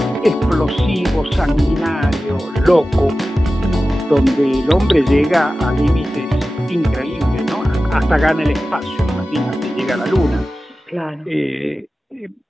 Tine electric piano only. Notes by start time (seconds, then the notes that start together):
0.00 A3 C#4 D4 F#4
0.25 A3 C#4 D4 F#4
1.59 A3 C#4 E4 F4
1.66 F#4
2.93 A3 C#4 E4 F#4
3.73 A3 C#4 E4 A4
5.07 A3 C#4 E4 F#4
5.60 A3 C#4 D4 F#4
7.21 A3 C#4 D4 F#4
8.01 A3 C#4 D4 F#4
9.35 A3 C#4 D4 F#4
10.16 A3 C#4 D4 F#4